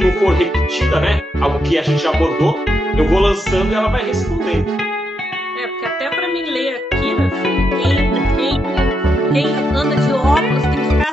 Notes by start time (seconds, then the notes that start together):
0.01 F#1 A4
0.15 A3 F#4 G#4
0.28 D2 D4 F#4 A4
0.55 D2 B4
0.81 D2 C#5
0.94 D2
1.07 D2
1.34 D2 D4 F#4 A4
1.47 D2
1.61 D2
1.87 D3 D4 F#4 A4
2.14 D2 F#4
2.27 D4 F#4 A4
2.40 D3
2.54 D4 F#4 A4
2.67 F#1 A3 F#4 G#4
2.94 F#1
3.07 F#1
3.20 F#1
3.47 F#1 A3 F#4 A4 G#5
3.60 F#1
3.87 F#1
4.00 A3 F#4 G#4
4.13 F#2
4.26 F#1
4.39 A3 F#4 G#4
4.53 F#1
4.66 A3 F#4 G#4
4.79 G#4
5.19 F#4
5.33 F#4
5.86 E4
6.12 B4
6.92 F#1 F#3 C#4 E4 F#4 A4 C#5
7.05 A3
7.18 F#2 C#4
7.31 C#4 E4 F#4 A4
7.45 F#4 B4
7.58 F#1
7.71 C#4 E4 F#4 A4 C#5
7.85 F#2 E5
7.91 B4
7.98 F#1 F#3 A4
8.11 A3 C#4 E4 F#4 G#5
8.24 F#1
8.38 E4
8.51 F#1 F#4
8.64 C#4 E4 F#4 A4
8.77 F#1 F#4 C#5
8.91 E5
9.04 D2 D3 F#3 A3 D4 F#4 A4
9.18 A3
9.31 D3 D4
9.44 A3 D4 F#4 A4
9.57 F#5
9.71 D2
9.84 A3 D4 F#4 A4 D6
9.97 D3 F#6
10.10 F#3
10.24 D2 A3 D4 F#4 A4
10.37 B4
10.50 D3 F#4
10.63 D2 F#5
10.77 A3 D4 F#4 A4 A5
10.90 D2 D6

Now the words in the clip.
não for repetida, né? Algo que a gente abordou, eu vou lançando e ela vai respondendo. É, porque até para mim ler aqui, meu filho, quem, quem, quem anda de óculos tem que ficar